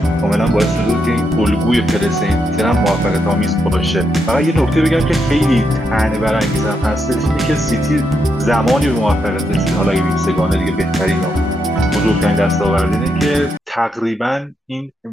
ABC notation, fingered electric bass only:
X:1
M:4/4
L:1/16
Q:1/4=106
K:Em
V:1 name="Fingered electric bass" clef=bass
E,,3 B,,,3 E,,3 E,,3 E,, z E,, z | E,,3 B,,,3 E,,3 E,,3 E,, z E,, z | C,,3 G,,,3 C,,3 C,,3 C,, z D,, z | D,,3 A,,,3 D,,3 D,,3 D,, z D,, z |
E,,3 B,,,3 E,,3 E,,3 E,, z E,, z | E,,3 B,,,3 E,,3 E,,3 E,, z E,, z |]